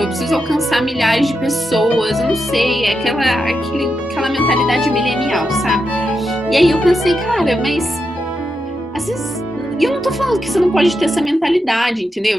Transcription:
Already playing: E2 B4
0.00 F#3 E4 F#5
0.18 E3 B4 C#5 E5
0.38 D#3 E4 D#5
0.57 C#3 B4 C#5
0.76 B2 E4 B4
0.95 G#2 E3 C#5 E5
1.14 E4
1.33 B4
1.52 E4
1.71 E3 B4 E5
1.90 D#3 E4 D#5
2.09 C#2 G#3 E4 E5
2.28 E4 D#5
2.47 G#4 C#5
2.66 G#4 B4
2.85 F#4 A4 C#5
3.05 G#4
3.24 E2 E4 C#5
3.43 E4
3.61 G#4 C#5
3.81 G#4
3.99 C#5
4.19 G#4
4.36 B1 G#3 G#4 C#6
4.56 E4 B5
4.73 D5 A5
4.92 G#4 G#5
5.12 F#4 D5 F#5
5.31 G#4 E5
5.49 C#2 A3 C#6
5.68 E4 B5
5.86 E4 C#5 A5
6.06 A4 G#5
6.24 A4 C#5 F#5
6.44 A4 E5
6.62 C#2 G3 A4 A5
6.81 G4 F#5
7.00 B4 E5 G5
7.19 A4 A5
7.38 D2 A3 A4 E5
7.58 F#4 A4 F#5
7.77 E2 B3 E4 A5
7.98 E4
8.17 E4 B4 G#5
8.37 D4 E4
8.56 C#4 B4
8.76 B3 E4
8.95 A1 F#4 C#5
9.13 C#4 D4 E4 B4
9.32 A3 C#4 E4 A4
9.53 C#4 D4 E4
9.71 A3 C#4 E4
9.90 C#4 E4 F#4
10.09 C#2 E4 A4
10.28 C#4 E4
10.46 A3 B3 C#4 E4 G#4 C#5
10.65 A3 C#4 E4
10.84 G#3 A3 C#4 E4 E5
11.04 A3 C#4 E4
11.22 F#4

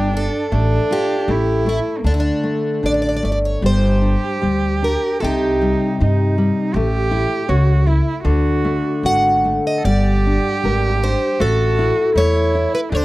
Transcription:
Already playing: G1 G3 D4 G4
0.13 D4 A4
0.52 A1 A3 D4
0.91 F4 G4
1.28 A1 A3 E4
1.66 A3 E4
1.99 A#3
2.04 D2 D3 A3 D4
2.14 E4
2.20 D4
2.44 A3
2.83 A1 D3 D5
2.94 D5
3.02 D5
3.09 D5
3.17 D5
3.23 G1 A3 D5
3.32 D5
3.45 C#5
3.62 G1 G3 G4 C5
4.02 D4
4.42 D2 G3
4.82 D4 A#4
5.20 C2 C3 D#4 A4
5.24 G4
5.61 G3
6.01 G2 D#4
6.38 G3
6.74 A1 A3 G4
7.11 E4
7.49 C#2 F#4 C#5
7.87 E4
8.23 D2 D3 F#4
8.65 A3
9.03 G#1 F#4 F#5
9.45 A3
9.67 D#5
9.78 A4
9.85 G1 G3 G4 D5
10.27 D4
10.64 G#1 A#4
11.03 D4 C5
11.40 A1 A3 F#4 A4
11.79 E4
12.15 E2 A3 E4 C#5
12.55 E4
12.75 B4
12.92 D2 D3 D4 C5

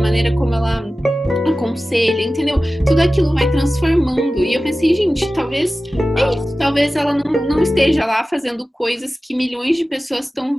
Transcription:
Already playing: C#2 B3 F4 A4 C#5 E5
0.73 A2
0.98 C#3
1.05 C#5
1.25 F#2 B3 E4 F#4 C#5
1.30 B4
2.08 A4
2.56 E2 E4
2.80 C#2
2.87 C#5
3.41 B4
4.12 muted upright bass stroke
4.18 A#4
4.35 E2 A#3 D4
4.42 G4
4.46 C5
5.15 A#1
5.22 G4
5.93 A1 A#3 C#4
5.97 E4 G4 A4
7.34 A#4
7.52 D2 G3 C4 F4 A4
7.58 A4

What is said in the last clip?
maneira como ela aconselha, entendeu? Tudo aquilo vai transformando. E eu pensei, gente, talvez é isso, talvez ela não, não, esteja lá fazendo coisas que milhões de pessoas estão